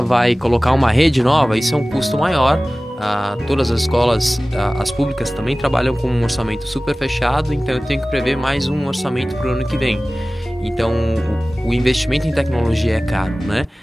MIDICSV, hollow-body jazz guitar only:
0, 0, Header, 1, 2, 480
1, 0, Start_track
1, 0, Tempo, 370370
1, 553, Time_signature, 4, 2, 24, 8
1, 17697, End_track
2, 0, Start_track
2, 0, Title_t, "Hollow-body jazz guitar"
2, 0, Program_c, 0, 26
2, 878, Note_on_c, 0, 51, 58
2, 879, Note_on_c, 0, 58, 64
2, 889, Note_on_c, 0, 61, 64
2, 894, Note_on_c, 0, 66, 73
2, 1021, Note_off_c, 0, 51, 0
2, 1022, Note_off_c, 0, 58, 0
2, 1027, Note_off_c, 0, 61, 0
2, 1029, Note_off_c, 0, 66, 0
2, 1827, Note_on_c, 0, 51, 62
2, 1834, Note_on_c, 0, 58, 62
2, 1842, Note_on_c, 0, 66, 72
2, 1845, Note_on_c, 0, 61, 70
2, 1976, Note_off_c, 0, 51, 0
2, 1979, Note_off_c, 0, 58, 0
2, 1983, Note_off_c, 0, 66, 0
2, 1985, Note_off_c, 0, 61, 0
2, 2474, Note_on_c, 0, 63, 55
2, 2475, Note_on_c, 0, 56, 55
2, 2486, Note_on_c, 0, 71, 61
2, 2489, Note_on_c, 0, 66, 54
2, 2757, Note_off_c, 0, 63, 0
2, 2758, Note_off_c, 0, 56, 0
2, 2763, Note_off_c, 0, 71, 0
2, 2765, Note_off_c, 0, 66, 0
2, 3260, Note_on_c, 0, 56, 70
2, 3263, Note_on_c, 0, 63, 70
2, 3265, Note_on_c, 0, 66, 67
2, 3282, Note_on_c, 0, 71, 66
2, 3412, Note_off_c, 0, 56, 0
2, 3413, Note_off_c, 0, 63, 0
2, 3415, Note_off_c, 0, 66, 0
2, 3423, Note_off_c, 0, 71, 0
2, 4393, Note_on_c, 0, 51, 53
2, 4398, Note_on_c, 0, 58, 54
2, 4408, Note_on_c, 0, 61, 56
2, 4410, Note_on_c, 0, 66, 51
2, 5125, Note_off_c, 0, 51, 0
2, 5128, Note_off_c, 0, 58, 0
2, 5133, Note_off_c, 0, 61, 0
2, 5134, Note_off_c, 0, 66, 0
2, 6789, Note_on_c, 0, 51, 58
2, 6790, Note_on_c, 0, 58, 63
2, 6799, Note_on_c, 0, 61, 56
2, 6800, Note_on_c, 0, 66, 65
2, 7075, Note_off_c, 0, 51, 0
2, 7075, Note_off_c, 0, 58, 0
2, 7080, Note_off_c, 0, 61, 0
2, 7081, Note_off_c, 0, 66, 0
2, 8065, Note_on_c, 0, 58, 72
2, 8067, Note_on_c, 0, 51, 62
2, 8077, Note_on_c, 0, 61, 63
2, 8081, Note_on_c, 0, 66, 76
2, 8214, Note_off_c, 0, 58, 0
2, 8215, Note_off_c, 0, 51, 0
2, 8220, Note_off_c, 0, 61, 0
2, 8222, Note_off_c, 0, 66, 0
2, 9973, Note_on_c, 0, 57, 62
2, 9988, Note_on_c, 0, 63, 63
2, 9993, Note_on_c, 0, 66, 69
2, 10128, Note_off_c, 0, 57, 0
2, 10136, Note_off_c, 0, 63, 0
2, 10138, Note_off_c, 0, 66, 0
2, 10621, Note_on_c, 0, 57, 69
2, 10626, Note_on_c, 0, 63, 67
2, 10628, Note_on_c, 0, 66, 77
2, 10910, Note_off_c, 0, 57, 0
2, 10913, Note_off_c, 0, 63, 0
2, 10914, Note_off_c, 0, 66, 0
2, 11903, Note_on_c, 0, 56, 72
2, 11915, Note_on_c, 0, 61, 59
2, 11925, Note_on_c, 0, 62, 76
2, 12053, Note_off_c, 0, 56, 0
2, 12059, Note_off_c, 0, 61, 0
2, 12064, Note_off_c, 0, 62, 0
2, 12565, Note_on_c, 0, 56, 54
2, 12576, Note_on_c, 0, 62, 65
2, 12577, Note_on_c, 0, 61, 54
2, 13291, Note_off_c, 0, 56, 0
2, 13297, Note_off_c, 0, 61, 0
2, 13297, Note_off_c, 0, 62, 0
2, 14001, Note_on_c, 0, 51, 63
2, 14006, Note_on_c, 0, 58, 66
2, 14010, Note_on_c, 0, 61, 67
2, 14013, Note_on_c, 0, 66, 62
2, 14281, Note_off_c, 0, 51, 0
2, 14283, Note_off_c, 0, 58, 0
2, 14285, Note_off_c, 0, 61, 0
2, 14287, Note_off_c, 0, 66, 0
2, 14471, Note_on_c, 0, 51, 66
2, 14479, Note_on_c, 0, 58, 60
2, 14481, Note_on_c, 0, 61, 61
2, 14487, Note_on_c, 0, 66, 65
2, 14756, Note_off_c, 0, 51, 0
2, 14760, Note_off_c, 0, 58, 0
2, 14761, Note_off_c, 0, 61, 0
2, 14764, Note_off_c, 0, 66, 0
2, 16232, Note_on_c, 0, 58, 58
2, 16233, Note_on_c, 0, 51, 69
2, 16235, Note_on_c, 0, 61, 65
2, 16245, Note_on_c, 0, 66, 69
2, 16378, Note_off_c, 0, 58, 0
2, 16379, Note_off_c, 0, 51, 0
2, 16380, Note_off_c, 0, 61, 0
2, 16385, Note_off_c, 0, 66, 0
2, 17177, Note_on_c, 0, 56, 61
2, 17193, Note_on_c, 0, 61, 60
2, 17197, Note_on_c, 0, 62, 65
2, 17332, Note_off_c, 0, 56, 0
2, 17339, Note_off_c, 0, 61, 0
2, 17341, Note_off_c, 0, 62, 0
2, 17697, End_track
0, 0, End_of_file